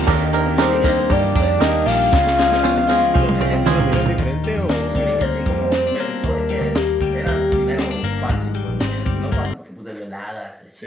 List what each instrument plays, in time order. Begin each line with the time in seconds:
Already playing: clean electric guitar F3 A#3 D4, reed electric piano D4 F4 G4
0.07 picked electric bass D#2, clean electric guitar D#3 A#3 D4 G4, reed electric piano D4 D#4 G4 A#4, kick, hi-hat pedal, open hi-hat, tambourine
0.33 clean electric guitar A#3, reed electric piano D4 D#4 G4 A#4, hi-hat pedal, open hi-hat, tambourine
0.46 clean electric guitar A#3 D4 G4
0.58 clean electric guitar G3, reed electric piano D4 D#4 G4 A#4, soft synth lead C5, snare, hi-hat pedal, open hi-hat, tambourine
0.83 clean electric guitar D#3 A#3 D4 G4, reed electric piano D4 D#4 G4 A#4, kick, hi-hat pedal, open hi-hat, tambourine
1.09 picked electric bass G2, clean electric guitar D#3 G3 A#3 D4 G4, reed electric piano D4 D#4 G4 A#4, soft synth lead D5, kick, hi-hat pedal, open hi-hat, tambourine
1.35 picked electric bass F2, reed electric piano D4 D#4 G4 A#4, clean electric guitar D4, kick, hi-hat pedal, open hi-hat
1.60 picked electric bass D#2, clean electric guitar D#3 A#3 D4 G4, reed electric piano D4 D#4 G4 A#4, soft synth lead D#5, snare, hi-hat pedal, open hi-hat, tambourine
1.86 picked electric bass A#1, clean electric guitar D#3 G3 A#3 D4 G4, reed electric piano D4 D#4 G4 A#4, soft synth lead F5, hi-hat pedal, open hi-hat, tambourine
2.11 picked electric bass C#2, clean electric guitar C#3 F3 G#3 C4, reed electric piano C#4 F4 G#4 C5, kick, snare, tambourine
2.16 clean electric guitar F4
2.27 snare
2.38 clean electric guitar G#3, reed electric piano C#4 F4 G#4 C5, snare, tambourine
2.49 clean electric guitar G#3 C4 F4, snare
2.63 clean electric guitar F3, reed electric piano C#4 F4 G#4 C5, high tom, tambourine
2.78 high tom
2.87 clean electric guitar F3 G#3 C4 F4, reed electric piano C#4 F4 G#4 C5, high tom, tambourine
3.14 picked electric bass C2, clean electric guitar F3 G#3 C4 F4, reed electric piano C#4 F4 G#4 C5, kick
3.29 mid tom
3.40 picked electric bass C2, clean electric guitar C4, reed electric piano C#4 F4 G#4 C5, tambourine
3.65 picked electric bass C#2, clean electric guitar F3 G#3 C4 F4, reed electric piano C#4 F4 G#4 C5, mid tom, tambourine
3.80 floor tom
3.91 picked electric bass C#2, clean electric guitar C#3 F3 G#3 C4 F4, reed electric piano C#4 F4 G#4 C5, floor tom, tambourine
4.06 floor tom
4.18 picked electric bass D#2, clean electric guitar D#3, kick, closed hi-hat
4.44 clean electric guitar G3, closed hi-hat
4.57 picked electric bass F2
4.69 picked electric bass D#2, clean electric guitar A#3, soft synth lead D5, snare, closed hi-hat
4.95 picked electric bass D2, clean electric guitar G3, kick, closed hi-hat
5.21 picked electric bass D2, clean electric guitar A#3, soft synth lead C5, kick, closed hi-hat
5.46 picked electric bass F2, clean electric guitar G3, kick, closed hi-hat
5.72 clean electric guitar C4, snare, closed hi-hat
5.87 clean electric guitar D4
5.98 clean electric guitar A#3, closed hi-hat
6.23 picked electric bass D#2, soft synth lead A#4, kick, closed hi-hat
6.49 clean electric guitar G3, closed hi-hat
6.61 picked electric bass D2
6.75 picked electric bass D#2, clean electric guitar A#3, soft synth lead G4, snare, closed hi-hat
7.00 picked electric bass D2, clean electric guitar G3, kick, closed hi-hat
7.26 picked electric bass D#2, clean electric guitar A#3, soft synth lead G4, kick, closed hi-hat
7.52 picked electric bass D2, clean electric guitar G3, kick, closed hi-hat
7.78 clean electric guitar C4, snare, closed hi-hat
7.91 clean electric guitar D4
8.03 picked electric bass G1, clean electric guitar A#3, closed hi-hat
8.29 picked electric bass G#1, clean electric guitar G#2, kick, closed hi-hat
8.54 clean electric guitar G3, closed hi-hat
8.68 picked electric bass A#1
8.80 picked electric bass G#1, clean electric guitar C4, snare, closed hi-hat
9.06 picked electric bass G1, clean electric guitar G3, kick, closed hi-hat
9.32 picked electric bass G1, clean electric guitar A#3, kick, closed hi-hat
9.45 clean electric guitar C4